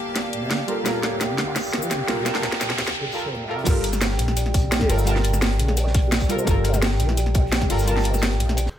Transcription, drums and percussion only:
0.16 snare medium
0.16 closed hi-hat loud
0.33 closed hi-hat medium
0.51 snare medium
0.51 closed hi-hat medium
0.68 closed hi-hat medium
0.86 snare medium
0.86 closed hi-hat medium
0.86 cabasa soft
1.03 snare medium
1.03 closed hi-hat medium
1.21 snare medium
1.21 closed hi-hat medium
1.21 cabasa soft
1.38 snare medium
1.38 closed hi-hat medium
1.56 snare medium
1.56 closed hi-hat medium
1.56 cabasa soft
1.73 snare medium
1.73 closed hi-hat medium
1.82 cabasa medium
1.91 snare medium
1.91 closed hi-hat medium
1.91 cabasa soft
2.08 snare medium
2.08 closed hi-hat medium
2.26 snare medium
2.26 closed hi-hat medium
2.26 cabasa medium
2.35 snare medium
2.43 snare loud
2.43 closed hi-hat medium
2.52 snare medium
2.61 snare loud
2.61 closed hi-hat medium
2.61 cabasa soft
2.70 snare medium
2.78 snare loud
2.78 closed hi-hat medium
2.87 snare medium
3.65 kick loud
3.65 closed hi-hat loud
3.65 closed hi-hat medium
3.65 crash loud
3.65 cabasa soft
3.84 closed hi-hat medium
3.93 snare soft
3.93 cabasa medium
4.01 snare loud
4.01 closed hi-hat medium
4.01 cabasa medium
4.11 snare medium
4.19 closed hi-hat medium
4.19 closed hi-hat loud
4.28 snare soft
4.36 closed hi-hat medium
4.36 cabasa soft
4.46 snare soft
4.54 kick loud
4.54 closed hi-hat medium
4.54 closed hi-hat loud
4.71 snare loud
4.71 closed hi-hat medium
4.71 cabasa soft
4.81 kick medium
4.81 snare medium
4.89 closed hi-hat loud
4.89 open hi-hat medium
4.89 cabasa soft
4.99 cabasa medium
5.06 closed hi-hat medium
5.06 cabasa soft
5.16 snare soft
5.24 closed hi-hat medium
5.34 snare soft
5.34 cabasa medium
5.41 snare loud
5.41 closed hi-hat medium
5.41 cabasa soft
5.51 closed hi-hat soft
5.59 closed hi-hat medium
5.68 snare soft
5.77 closed hi-hat medium
5.77 cabasa soft
5.87 snare medium
5.94 kick loud
5.94 closed hi-hat loud
5.94 closed hi-hat medium
6.12 snare loud
6.12 closed hi-hat medium
6.12 cabasa soft
6.21 kick medium
6.29 closed hi-hat medium
6.29 cabasa soft
6.39 cabasa medium
6.47 kick loud
6.47 closed hi-hat medium
6.47 cabasa soft
6.64 closed hi-hat medium
6.74 snare soft
6.74 cabasa medium
6.82 snare loud
6.82 closed hi-hat medium
6.82 cabasa soft
6.91 snare medium
6.99 closed hi-hat medium
7.09 snare soft
7.17 closed hi-hat medium
7.17 cabasa soft
7.26 snare soft
7.34 kick loud
7.34 closed hi-hat medium
7.52 snare loud
7.52 closed hi-hat medium
7.52 cabasa soft
7.61 kick medium
7.61 snare medium
7.70 closed hi-hat medium
7.70 open hi-hat medium
7.70 cabasa soft
7.79 cabasa medium
7.88 closed hi-hat medium
7.88 cabasa soft
7.97 snare soft
8.04 closed hi-hat medium
8.05 closed hi-hat medium
8.14 snare soft
8.14 cabasa medium
8.23 snare loud
8.23 closed hi-hat medium
8.23 cabasa soft
8.31 closed hi-hat soft
8.40 closed hi-hat medium
8.49 snare soft
8.57 closed hi-hat medium
8.57 cabasa soft
8.66 snare soft

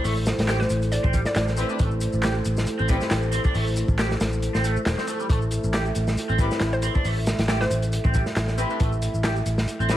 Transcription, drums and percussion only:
0.04 open hi-hat medium
0.04 shaker soft
0.17 shaker soft
0.26 snare loud
0.26 closed hi-hat medium
0.26 shaker medium
0.38 snare loud
0.38 closed hi-hat medium
0.38 shaker soft
0.48 snare loud
0.48 clap loud
0.48 closed hi-hat medium
0.48 shaker soft
0.60 snare medium
0.60 shaker soft
0.70 closed hi-hat medium
0.70 shaker medium
0.82 closed hi-hat soft
0.82 shaker soft
0.92 closed hi-hat medium
0.92 shaker soft
1.04 kick loud
1.04 shaker soft
1.13 kick medium
1.13 closed hi-hat medium
1.13 shaker medium
1.25 snare medium
1.25 shaker soft
1.35 snare loud
1.35 clap loud
1.35 closed hi-hat loud
1.35 shaker soft
1.48 snare soft
1.48 shaker soft
1.57 closed hi-hat medium
1.57 shaker medium
1.69 shaker soft
1.79 kick loud
1.79 closed hi-hat medium
1.79 shaker soft
1.91 shaker soft
2.01 closed hi-hat medium
2.01 shaker medium
2.13 shaker soft
2.23 snare loud
2.23 clap loud
2.23 closed hi-hat loud
2.23 shaker soft
2.35 shaker soft
2.45 closed hi-hat medium
2.45 shaker medium
2.57 snare medium
2.57 shaker soft
2.67 closed hi-hat medium
2.67 shaker soft
2.79 shaker soft
2.89 kick loud
2.89 closed hi-hat medium
2.89 shaker medium
3.01 snare soft
3.01 shaker soft
3.11 snare loud
3.11 clap loud
3.11 closed hi-hat medium
3.11 shaker soft
3.22 shaker soft
3.32 closed hi-hat medium
3.32 shaker medium
3.44 kick loud
3.44 shaker soft
3.55 open hi-hat medium
3.55 shaker soft
3.67 shaker soft
3.76 closed hi-hat medium
3.76 shaker medium
3.88 kick medium
3.88 shaker soft
3.99 snare loud
3.99 clap loud
3.99 closed hi-hat medium
3.99 shaker soft
4.11 snare medium
4.11 shaker soft
4.21 snare loud
4.21 closed hi-hat medium
4.21 shaker medium
4.33 shaker soft
4.42 closed hi-hat medium
4.42 shaker soft
4.54 snare soft
4.54 shaker soft
4.64 closed hi-hat medium
4.64 shaker medium
4.76 shaker soft
4.86 snare loud
4.86 clap loud
4.86 closed hi-hat medium
4.86 shaker soft
4.98 snare medium
4.98 shaker soft
5.07 closed hi-hat medium
5.07 shaker medium
5.20 shaker soft
5.30 kick loud
5.30 closed hi-hat medium
5.30 shaker soft
5.42 shaker soft
5.51 closed hi-hat medium
5.51 shaker medium
5.64 shaker soft
5.73 snare loud
5.73 clap loud
5.73 closed hi-hat medium
5.73 shaker soft
5.86 shaker soft
5.95 closed hi-hat medium
5.95 shaker medium
6.07 snare medium
6.07 shaker soft
6.17 closed hi-hat medium
6.17 shaker soft
6.29 shaker soft
6.39 kick loud
6.39 closed hi-hat medium
6.39 shaker medium
6.51 snare medium
6.51 shaker soft
6.60 snare loud
6.60 clap loud
6.60 closed hi-hat medium
6.60 shaker soft
6.73 shaker soft
6.82 closed hi-hat medium
6.82 shaker medium
6.95 kick medium
6.95 shaker soft
7.05 open hi-hat medium
7.05 shaker soft
7.16 shaker soft
7.27 snare loud
7.27 closed hi-hat medium
7.27 shaker medium
7.39 snare loud
7.39 closed hi-hat medium
7.39 shaker soft
7.48 snare loud
7.48 clap loud
7.48 closed hi-hat medium
7.48 shaker soft
7.61 snare medium
7.61 shaker soft
7.71 closed hi-hat medium
7.71 shaker medium
7.82 closed hi-hat soft
7.82 shaker soft
7.92 closed hi-hat medium
7.92 shaker soft
8.04 kick medium
8.04 shaker soft
8.14 kick loud
8.14 closed hi-hat medium
8.14 shaker medium
8.26 snare soft
8.26 shaker soft
8.36 snare loud
8.36 clap loud
8.36 closed hi-hat loud
8.36 shaker soft
8.48 snare soft
8.48 shaker soft
8.58 closed hi-hat medium
8.58 shaker medium
8.70 shaker soft
8.80 kick loud
8.80 closed hi-hat loud
8.80 shaker soft
8.92 shaker soft
9.02 closed hi-hat medium
9.02 shaker medium
9.14 shaker soft
9.24 snare loud
9.24 clap loud
9.24 closed hi-hat medium
9.24 shaker soft
9.36 shaker soft
9.46 closed hi-hat medium
9.46 shaker medium
9.58 snare medium
9.58 shaker soft
9.68 closed hi-hat medium
9.68 shaker soft
9.80 shaker soft
9.89 snare loud
9.89 closed hi-hat medium
9.89 shaker medium

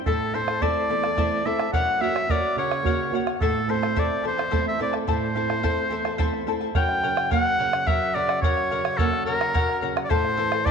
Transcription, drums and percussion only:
0.06 bombo rim soft
0.06 bombo low medium
0.34 bombo rim soft
0.48 bombo rim medium
0.62 bombo low medium
1.04 bombo rim medium
1.18 bombo low medium
1.46 bombo rim soft
1.59 bombo rim medium
1.73 bombo rim soft
1.73 bombo low medium
2.02 bombo rim soft
2.16 bombo rim medium
2.29 bombo low medium
2.71 bombo rim medium
2.85 bombo low medium
3.13 bombo rim soft
3.27 bombo rim medium
3.41 bombo rim soft
3.41 bombo low medium
3.69 bombo rim soft
3.83 bombo rim medium
3.97 bombo low medium
4.39 bombo rim medium
4.53 bombo low medium
4.81 bombo rim soft
4.94 bombo rim soft
5.08 bombo low medium
5.50 bombo rim soft
5.64 bombo low medium
6.05 bombo rim medium
6.19 bombo rim soft
6.19 bombo low medium
6.33 bombo rim soft
6.75 bombo rim soft
6.75 bombo low medium
6.89 bombo rim soft
7.03 bombo rim soft
7.17 bombo rim medium
7.31 bombo rim soft
7.31 bombo low medium
7.45 bombo rim soft
7.73 bombo rim medium
7.87 bombo low medium
8.02 bombo rim soft
8.29 bombo rim medium
8.42 bombo rim soft
8.42 bombo low medium
8.57 bombo rim soft
8.71 bombo rim soft
8.85 bombo rim medium
8.99 bombo low medium
9.13 bombo rim soft
9.41 bombo rim medium
9.55 bombo low medium
9.69 bombo rim soft
9.97 bombo rim medium
10.11 bombo rim soft
10.11 bombo low medium
10.25 bombo rim soft
10.38 bombo rim soft
10.52 bombo rim medium
10.66 bombo rim soft
10.66 bombo low medium

